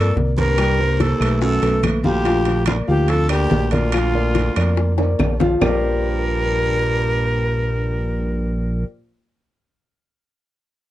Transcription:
Already playing: F2 G2 A#3 A4 A#4 D5
0.16 C2, high bongo, low bongo, high conga
0.37 G2 A#3 A#4 C5, high bongo, high conga, high timbale
0.58 G3 G4 G5, high bongo, high conga, high timbale, claves
0.79 A#3 A#4 C5, high bongo, high conga
1.00 D#2 A4, high bongo, high conga, high timbale
1.20 B1 A3 A4 B4, high conga, high timbale, claves
1.41 F#2 A4, high bongo, high conga
1.62 B1 A3 A4 B4, high bongo, high conga, high timbale
1.83 A#1, high bongo, low bongo, high conga, high timbale, claves
2.04 D2 F3 F4 G4 F5, high bongo, high conga
2.25 F3 F4 F5, high bongo, high conga, high timbale
2.45 high bongo, high conga, high timbale
2.66 D2 A#3 F4 A#4 D5, high bongo, high conga, high timbale, claves
2.87 D2 D#2 F3 F4 G4 F5, high conga
3.08 F2 A4, high bongo, high conga, high timbale
3.29 D2 A#3 G4 A#4 D5, high bongo, high conga, high timbale, claves
3.50 A#1, high bongo, low bongo, high conga, low timbale
3.71 D2 A#3 F4 A#4 D5, high bongo, high conga, high timbale
3.92 F3 F4 F5, high bongo, high conga, high timbale, claves
4.15 A#3 A#4 D5, high bongo, high conga
4.35 high bongo, high conga, high timbale
4.56 F2 A#3 A#4 D5, high conga, high timbale, claves
4.77 high bongo, high conga
4.98 A#3 A#4 D5, high bongo, high conga, high timbale
5.19 A#1, low bongo, high conga, low timbale, claves
5.40 F3 F4 F5, low bongo, high conga, low timbale
5.61 A#1 G2 A#3 F4 G4 A#4 C5 D5, low bongo, low conga, low timbale, claves

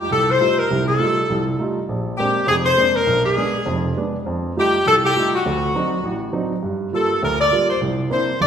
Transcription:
0.11 C2 A4
0.31 C5
0.40 G3 A3 D#4 F4
0.59 A#4
0.70 C2 C3
0.88 A4
0.99 G3 A3 D#4 F4
1.30 C2
1.59 G3 A3 D#4 F4
1.89 A#1
2.18 G#3 A#3 C4 D4 G4
2.47 F1 F2 G#4
2.66 C5
2.77 G#3 A#3 C4 D4
2.96 A#4
3.06 B1
3.26 G#4
3.36 G#3 B3 D4
3.66 F1 F2
3.97 G#3 B3 D4
4.26 F2
4.57 G3 A3 D#4 F4 G4
4.86 C2 A4
5.05 G4
5.16 G3 A3 D#4 F4
5.35 F#4
5.46 D2
5.75 F#3 C4 D4 D#4
6.03 A1
6.33 F#3 C4 D4 D#4
6.63 G2
6.92 G3 A#3 F4 A4
7.23 D2 A#4
7.41 D5
7.51 G3 A#3 F4
7.70 C5
7.81 C2
8.10 A#3 C4 D4 E4 C5
8.40 G1 D5

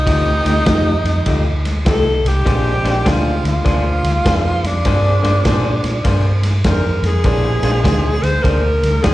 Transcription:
Already playing: D#4
0.06 D2 F3 A3 C4 D#4 G4, kick, snare, ride
0.44 D2 F3 A3 D#4 G4, snare, ride
0.55 muted clean electric guitar stroke
0.66 F2 F3 A3 D#4 G4, kick, snare, ride
1.04 F2, snare, ride
1.26 D2 F3 A3 D#4 G4, kick, snare, ride
1.46 muted clean electric guitar stroke
1.65 snare, ride
1.85 C2 F3 A3 D#4 G4 A4, kick, snare, ride
2.05 muted clean electric guitar stroke
2.25 C2 G4, snare, ride
2.45 A#1 G#3 A#3 C4 D4 F4 G#4 C5, kick, snare, ride
2.83 A#1 A#3 D4 G#4 C5, snare, ride
2.96 muted clean electric guitar stroke
3.05 D2 A#3 D4 F4 G#4 C5, kick, snare, ride
3.44 D2 F4, snare, ride
3.65 D2 A#3 D4 G#4 C5, kick, snare, ride
3.85 muted clean electric guitar stroke
4.04 D2, snare, ride
4.25 F2 A#3 D4 G#4 C5, kick, snare, ride
4.45 muted clean electric guitar stroke
4.63 F2 D4, snare, ride
4.85 G2 A#3 C4 D4 F4 G#4 C5, kick, snare, ride
5.23 G2 A#3 D4 G#4 C5, snare, ride
5.35 muted clean electric guitar stroke
5.45 A#2 A#3 D4 G#4 C5, kick, snare, ride
5.84 A#2, snare, ride
6.04 G2 A#3 D4 G#4 C5, kick, snare, ride
6.25 muted clean electric guitar stroke
6.43 snare, ride
6.64 F2 A#3 D4 G#4 A#4 C5, kick, snare, ride
6.84 muted clean electric guitar stroke
7.03 F2 G#4, snare, ride
7.24 A#1 G3 A#3 B3 C#4 D4 E4 G#4 C5, kick, snare, ride
7.62 A#1 G#3 A#3 C4 D4 F4 G#4 C5, snare, ride
7.73 muted clean electric guitar stroke
7.83 D2 A#3 D4 G#4 C5, kick, snare, ride
8.22 D2 C5, snare, ride
8.41 D2 A#3 D4 G#4 A4 A#4 C5, kick, snare, ride
8.63 muted clean electric guitar stroke
8.83 D2, snare, ride
9.02 F2 A#3 D4 G#4 C5, kick, snare, ride

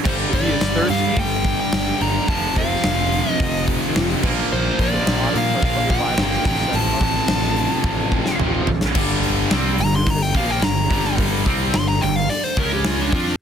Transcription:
0.04 G1 G2 D3 G3 C5, kick, crash
0.33 G1 D5, kick, open hi-hat
0.61 G1, snare, open hi-hat
0.88 G2 F5, open hi-hat
1.16 G1 G5, kick, open hi-hat
1.44 kick, open hi-hat
1.60 G5
1.73 G1, snare, open hi-hat
2.00 G1 D3 G3 A#5, open hi-hat
2.05 G2
2.28 F1 F2 C3 A5, kick, open hi-hat
2.32 F3
2.56 F1 F5, kick, open hi-hat
2.84 F1, snare, open hi-hat
3.12 open hi-hat
3.32 D#5
3.40 F1, kick, open hi-hat
3.67 kick, open hi-hat
3.96 F1, snare, open hi-hat
4.23 A#1 A#2 F3 A#3, kick, crash
4.52 A#1 C5
4.79 A#1 D5, kick, open hi-hat
5.07 A#1, snare, open hi-hat
5.35 A#2 F5, open hi-hat
5.62 A#1 F5, kick, open hi-hat
5.90 G5, kick, open hi-hat
6.17 G1 A#2 F3, snare, open hi-hat
6.21 A#3
6.45 A1 F2 C3 F3 G5, kick, open hi-hat
6.73 A1 A5, open hi-hat
7.01 A1, kick, open hi-hat
7.28 A1, snare, open hi-hat
7.56 open hi-hat
7.84 A1, kick
8.12 kick
8.26 snare
8.39 A1 F2 C3, mid tom
8.44 F3
8.67 A1, floor tom
8.81 snare
8.95 G1 G2 D3 G3, kick, crash
9.23 open hi-hat
9.51 C2 C3 G3 C4, snare, open hi-hat
9.78 G1 G2 D3 A#5, open hi-hat
9.96 C6
10.07 G1 G2 D3 A#5, kick, open hi-hat
10.22 G5
10.34 A#1 A#2 F3 A#3 F5, kick, open hi-hat
10.50 G5
10.62 G1 G2 D3 A#5, snare, open hi-hat
10.91 G1 G2 D3 G3, kick, open hi-hat
11.05 snare
11.18 kick, open hi-hat
11.46 C2 C3 G3 C4, kick, open hi-hat
11.74 G1 G2 D3 C6, snare, open hi-hat
11.88 A#5
12.01 G1 G2 D3 G5, open hi-hat
12.16 F5
12.29 D5, open hi-hat
12.44 C5
12.57 C#2 C#3 G#3 C#4 A#4, kick, open hi-hat
12.73 G4
12.84 F4, snare, open hi-hat
13.01 D4
13.12 F2 F3 C4 D4 F4, kick, open hi-hat
13.27 snare

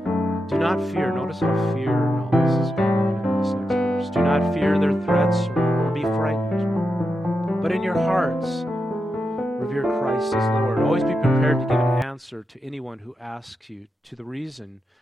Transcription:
Already playing: D#4
0.05 F#2 A3
0.52 G2 G3 E4
0.96 F#3 F#4
1.41 A2 E3 G4
1.86 B2 D3
2.32 C3 E3 E4 G5
2.77 A2 G3
3.24 G2 C4
3.70 B3
4.16 F2 A3 F4 D5
4.62 G2 G3
5.08 A2 F3 F4 C5
5.56 B2 E3 G4
5.79 A4
6.03 A2 A3 E4 E5
6.51 G3
6.76 F3
7.00 E3
7.25 F3
7.48 G3
7.71 A3
7.95 E3 B3 E4 E5
8.19 C4
8.43 B3
8.67 A3
8.91 G#3
9.14 A3
9.38 B3
9.61 G#3
9.84 A3 F4 D5
10.07 G4
10.32 A2 A4
10.54 G4
10.76 D3 A3 F4 C5
11.01 E4
11.24 C3 D4
11.47 E4
11.70 B2 B3 F4 D5

